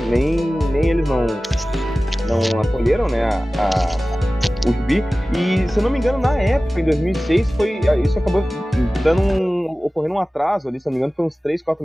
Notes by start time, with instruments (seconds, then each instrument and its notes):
Already playing: 808-style bass G1, analog synth pad G3 E4 A4 B4, synth texture A3 E4 B4, kalimba B4, clean electric guitar A5 B5, impact
0.15 808-style bass G1, kick, closed hi-hat
0.21 closed hi-hat
0.27 closed hi-hat
0.32 closed hi-hat
0.37 kalimba B4, clean electric guitar B5, closed hi-hat
0.61 808-style bass G1, kalimba A4, clean electric guitar A5, closed hi-hat
0.83 808-style bass G1, kalimba A4, analog synth pad A4, kick, closed hi-hat
1.05 clean electric guitar B5, closed hi-hat
1.29 clean electric guitar A5, closed hi-hat
1.51 808-style bass G1, clean electric guitar E5, kick, cross-stick, closed hi-hat
1.73 kalimba G4, clean electric guitar B5, snare, closed hi-hat
1.96 808-style bass G1, kick, closed hi-hat
2.02 closed hi-hat
2.07 cross-stick, closed hi-hat
2.13 closed hi-hat
2.19 kalimba B4, clean electric guitar E5, closed hi-hat
2.30 808-style bass G2
2.41 kalimba A4, closed hi-hat
2.63 808-style bass A1, synth texture G3 C#4 F#4, analog synth pad A3 C#4, kalimba B4, clean electric guitar F#5, kick, closed hi-hat
2.86 808-style bass A1, clean electric guitar C#5, kick, closed hi-hat
3.09 closed hi-hat
3.31 closed hi-hat
3.53 kalimba C#5, clean electric guitar C#5, snare, closed hi-hat
3.76 808-style bass A1, kick, closed hi-hat
3.82 closed hi-hat
3.88 closed hi-hat
3.93 closed hi-hat
3.99 kalimba C#5, clean electric guitar F#5, closed hi-hat
4.21 808-style bass A1, kalimba B4, clean electric guitar C#5, closed hi-hat
4.44 808-style bass A1, kalimba B4, kick, closed hi-hat
4.66 clean electric guitar F#5, closed hi-hat
4.89 clean electric guitar C#5, closed hi-hat
5.12 808-style bass A1, clean electric guitar B4, kick, cross-stick, closed hi-hat
5.34 kalimba C#5, clean electric guitar F#5, snare, closed hi-hat
5.57 808-style bass A1, kick, closed hi-hat
5.69 cross-stick
5.79 clean electric guitar B4, closed hi-hat
6.02 closed hi-hat
6.24 808-style bass B1, synth texture A3 D4 C#5, analog synth pad B3 D4, kalimba A4, clean electric guitar A5, kick, closed hi-hat
6.47 808-style bass B1, clean electric guitar D5, kick, closed hi-hat
6.70 closed hi-hat
6.92 closed hi-hat
7.14 kalimba B4, clean electric guitar D5, snare, closed hi-hat
7.37 808-style bass B1, kick, closed hi-hat
7.43 closed hi-hat
7.48 closed hi-hat
7.54 closed hi-hat
7.59 kalimba B4, clean electric guitar A5, closed hi-hat
7.82 808-style bass B1, kalimba A4, clean electric guitar D5, closed hi-hat
8.05 808-style bass B1, kalimba A4, synth texture B4, kick, closed hi-hat
8.27 clean electric guitar A5, closed hi-hat
8.50 clean electric guitar D5, closed hi-hat
8.72 808-style bass B1, clean electric guitar C#5, kick, cross-stick, closed hi-hat
8.95 kalimba F#4, clean electric guitar A5, snare, closed hi-hat
9.18 808-style bass B1, kick, closed hi-hat
9.23 closed hi-hat
9.29 cross-stick, closed hi-hat
9.35 closed hi-hat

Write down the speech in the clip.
Nem, nem eles não não acolheram, né, a, a o gibi. E, se eu não me engano, na época, em 2006, foi isso acabou dando um, ocorrendo um atraso ali, se eu não me engano, foi uns 3, 4